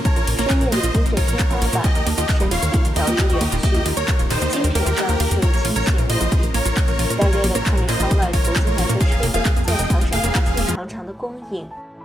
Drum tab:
RD |--x---x---x---x-|--x---x---x---x-|--x---x---x---x-|--x---x---x---x-|
HH |xxoxxxoxxxoxxxox|xxoxxxoxxxoxxxox|xxoxxxoxxxoxxxox|xxoxxxoxxxoxxxox|
SH |xx-xxx-xxx-xxx-x|xx-xxx-xxx-xxx-x|xx-xxx-xxx-xxx-x|xx-xxx-xxx-xxx-x|
CP |----x-x-----x---|----x-------x---|----x-x-----x---|----x-------x---|
BD |o---o---o-o-o---|o---o---o---o---|o---o-----------|o---o---o---o---|

RD |--x---x---x---x-|--x---x---x---x-|
HH |xxoxxxoxxxoxxxox|xxoxxxoxxxoxxxox|
SH |xx-xxx-xxx-xxx-x|xx-xxx-xxx-xxx-x|
CP |----x-x-----x---|----x-------x---|
BD |o---o---o-o-o---|o---o---o---o---|